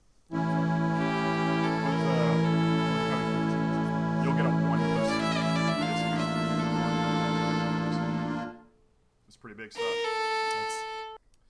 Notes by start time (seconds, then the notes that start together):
0.32 A1 E3 C#4 E4
0.97 G4
1.64 A4
1.92 A#4
2.44 A4
4.77 A#4
4.96 C#5
5.09 D5
5.21 E5
5.32 D5
5.43 E5
5.55 D5
5.67 E5
5.74 A1 A#3 D4 F4
5.82 F5
6.17 E5
6.60 A4
9.76 A#4
10.04 A4